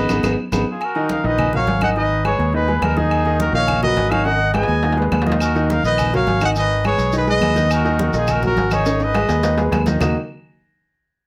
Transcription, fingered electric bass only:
0.09 0.20 G#1 loud
0.23 0.34 G#1 loud
0.52 0.63 G#1 medium
1.24 1.64 A#1 loud
1.67 2.33 G#1 medium
2.39 2.79 D#2 medium
2.81 3.48 D#2 medium
3.53 3.93 A#1 loud
3.96 4.63 G#1 medium
4.68 5.09 D#2 loud
5.11 5.78 D#2 loud
5.83 6.24 A#1 loud
6.26 6.93 G#1 loud
6.98 7.39 B1 medium
7.41 8.08 D#2 loud
8.13 8.54 A#1 loud
8.56 9.23 G#1 loud
9.28 9.69 D#2 loud
9.71 9.97 D#2 medium
10.00 10.14 D#2 loud

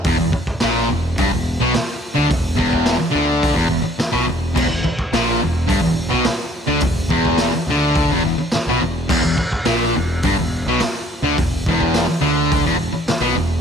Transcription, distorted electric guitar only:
0.06 0.17 E2 loud
0.18 0.31 E2 medium
0.32 muted distorted electric guitar stroke medium
0.62 0.89 A#2 medium
0.90 1.12 E2 medium
1.19 1.31 G2 loud
1.33 1.55 E2 medium
1.60 1.73 B2 loud
1.75 muted distorted electric guitar stroke medium
2.15 2.29 D3 loud
2.28 2.52 E2 medium
2.56 2.98 E2 loud
2.99 muted distorted electric guitar stroke medium
3.11 3.55 D3 loud
3.54 3.68 E2 loud
3.70 3.81 E2 medium
3.82 muted distorted electric guitar stroke medium
3.99 muted distorted electric guitar stroke medium
4.12 4.26 B2 loud
4.26 4.50 E2 medium
4.54 4.67 E2 loud
4.68 4.83 E2 medium
4.84 muted distorted electric guitar stroke medium
5.13 5.41 A#2 loud
5.42 5.64 E2 medium
5.67 5.82 G2 loud
5.82 6.06 E2 medium
6.10 6.24 B2 loud
6.26 muted distorted electric guitar stroke medium
6.67 6.81 D3 loud
6.81 7.05 E2 medium
7.10 7.53 E2 loud
7.55 muted distorted electric guitar stroke medium
7.70 8.11 D3 loud
8.10 8.23 E2 loud
8.24 8.37 E2 medium
8.38 muted distorted electric guitar stroke medium
8.55 muted distorted electric guitar stroke medium
8.68 8.81 B2 loud
8.81 9.04 E2 medium
9.09 9.23 E2 loud
9.24 9.36 E2 medium
9.37 muted distorted electric guitar stroke medium
9.65 9.94 A#2 loud
9.96 10.19 E2 medium
10.24 10.38 G2 loud
10.39 10.61 E2 medium
10.68 10.81 B2 loud
10.82 muted distorted electric guitar stroke medium
11.23 11.37 D3 loud
11.37 11.60 E2 medium
11.68 12.06 E2 loud
12.07 muted distorted electric guitar stroke medium
12.21 12.64 D3 loud
12.66 12.77 E2 loud
12.78 12.91 E2 medium
12.92 muted distorted electric guitar stroke medium
13.09 muted distorted electric guitar stroke medium
13.21 13.35 B2 loud
13.36 13.59 E2 medium

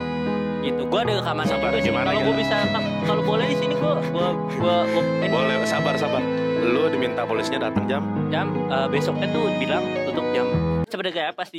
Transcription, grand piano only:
0.00 1.01 E2 soft
0.00 1.05 B2 soft
0.00 0.22 D#3 soft
0.00 0.25 G#3 soft
0.00 0.65 B3 soft
0.27 1.42 G#3 soft
0.66 1.43 B3 soft
1.05 1.44 B2 soft
1.45 4.57 C#2 soft
1.84 2.62 G#2 soft
2.23 3.78 C#3 soft
2.63 4.17 G#2 soft
3.02 3.80 E3 soft
3.42 4.19 G#3 soft
3.81 4.58 E3 soft
4.20 4.59 G#3 soft
4.60 7.72 A2 soft
5.00 5.77 E3 soft
5.39 6.93 A3 soft
5.78 7.33 E3 soft
6.17 6.96 C4 soft
6.56 7.35 E4 soft
6.97 7.74 C4 soft
7.37 7.75 E4 soft
7.76 10.49 G#2 medium
8.16 8.93 D#3 soft
8.56 10.10 B3 soft
8.94 10.49 D#3 soft
9.34 10.13 D#4 soft
9.73 10.50 F#4 soft
10.14 10.52 D#4 soft
10.54 10.84 E2 medium

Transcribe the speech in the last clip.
Gitu. Gua ada rekamannya Sabar, juga sih. Kalau ya? gua bisa ka- kalau boleh di sini gua gua gua, gua ini boleh sabar sabar lu diminta polisinya datang jam jam eh, besoknya tuh bilang tutup jam sebenarnya pas di